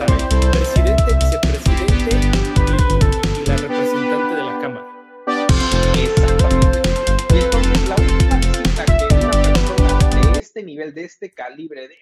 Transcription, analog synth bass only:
0.08 0.16 C2 loud
0.30 0.39 C2 loud
0.42 0.50 C2 loud
0.53 0.62 C2 loud
0.76 0.84 C2 loud
0.87 0.95 C2 medium
1.09 1.18 C2 medium
1.21 1.29 C2 loud
1.43 1.52 C2 loud
1.66 1.74 F1 medium
1.88 1.97 G1 loud
2.11 2.19 G1 loud
2.22 2.31 G1 medium
2.33 2.42 G1 loud
2.56 2.65 G1 loud
2.67 2.76 G1 loud
2.90 2.98 G1 loud
3.01 3.10 G1 loud
3.24 3.32 G1 loud
3.46 3.55 F1 loud
5.49 5.58 F1 loud
5.72 5.80 F1 loud
5.83 5.92 F1 loud
5.94 6.03 F1 loud
6.17 6.25 F1 loud
6.28 6.37 F1 loud
6.51 6.59 F1 loud
6.62 6.71 F1 loud
6.84 6.93 F1 loud
7.07 7.16 G1 medium
7.30 7.38 F1 loud
7.52 7.61 F1 loud
7.63 7.72 F1 medium
7.75 7.83 F1 loud
7.97 8.06 F1 loud
8.09 8.17 F1 loud
8.31 8.40 F1 loud
8.42 8.51 F1 loud
8.65 8.74 F1 loud
8.88 8.96 F1 loud
9.10 9.19 G1 loud
9.33 9.41 G1 loud
9.44 9.53 G1 loud
9.55 9.64 G1 loud
9.78 9.86 G1 medium
9.89 9.98 G1 medium
10.12 10.20 G1 loud
10.23 10.32 G1 loud

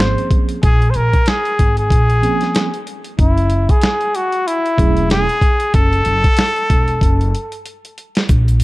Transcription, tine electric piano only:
0.00 0.57 F3 medium
0.00 0.57 A#3 medium
0.00 0.58 C4 soft
0.00 0.58 C#4 soft
0.00 0.62 G#4 medium
2.22 2.69 F3 medium
2.22 2.69 A#3 medium
2.22 2.69 C4 soft
2.22 2.70 C#4 medium
2.22 2.70 G#4 medium
4.77 5.24 F#3 medium
4.77 5.25 A3 medium
4.77 5.25 C#4 medium
4.77 5.25 E4 medium
4.77 5.25 G#4 medium

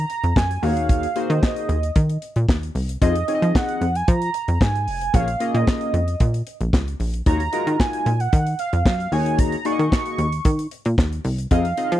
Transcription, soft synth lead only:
0.00 0.38 A#5 loud
0.36 0.64 G#5 loud
0.63 1.31 F5 loud
1.30 2.36 D#5 medium
3.02 3.57 D#5 loud
3.55 3.97 F#5 loud
3.96 4.10 G#5 loud
4.08 4.55 A#5 loud
4.55 4.63 A#5 medium
4.61 5.16 G#5 loud
5.15 5.55 F5 loud
5.56 6.57 D#5 medium
7.27 7.81 A#5 loud
7.80 8.22 G#5 loud
8.20 8.59 F#5 medium
8.59 8.84 F5 medium
8.86 9.14 F5 medium
9.13 9.40 G#5 loud
9.39 9.67 A#5 loud
9.66 9.92 C#6 loud
9.93 10.68 C#6 loud
11.52 12.00 F5 loud

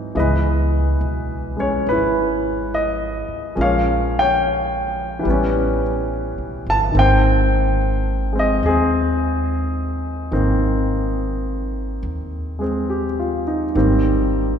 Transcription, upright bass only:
0.00 0.11 G#2 medium
0.15 0.97 C#2 medium
1.01 1.82 B1 medium
1.87 3.24 G#1 medium
3.28 muted upright bass stroke soft
3.57 5.22 A#1 medium
5.25 6.34 A1 medium
6.38 6.64 B1 soft
6.66 6.92 G1 medium
6.95 8.59 G#1 medium
8.63 10.28 D#2 medium
10.32 11.98 G#1 medium
12.03 13.71 D#2 medium
13.75 14.59 G#1 medium

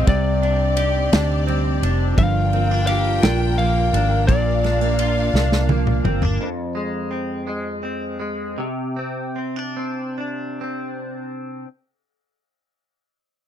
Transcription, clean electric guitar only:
0.00 0.15 G#3 medium
0.00 0.42 C4 medium
0.00 0.15 G#4 medium
0.07 2.18 C3 medium
0.43 1.12 D4 medium
0.77 2.88 G4 medium
1.13 1.83 D4 medium
1.47 2.25 C4 medium
1.83 2.53 D4 medium
2.18 4.28 G2 medium
2.53 2.71 C4 medium
2.71 3.23 D4 soft
2.89 4.36 G4 medium
3.24 3.93 D4 medium
3.59 5.69 A#3 medium
3.94 4.63 D4 medium
4.29 6.39 A#2 medium
4.64 5.34 D4 medium
5.00 8.50 F4 medium
5.35 6.04 D4 medium
5.70 6.47 A#3 medium
6.04 6.23 C4 medium
6.23 6.47 D4 soft
6.41 8.58 F2 medium
6.75 7.46 G#3 soft
7.11 7.83 C4 soft
7.47 8.18 G#3 soft
7.83 8.96 C4 soft
8.20 8.65 G#3 soft
8.58 11.65 C3 medium
8.96 9.36 C4 soft
9.36 9.56 C4 soft
9.56 10.17 D4 soft
9.77 10.61 C4 soft
10.18 11.65 D4 soft
10.61 11.65 C4 soft

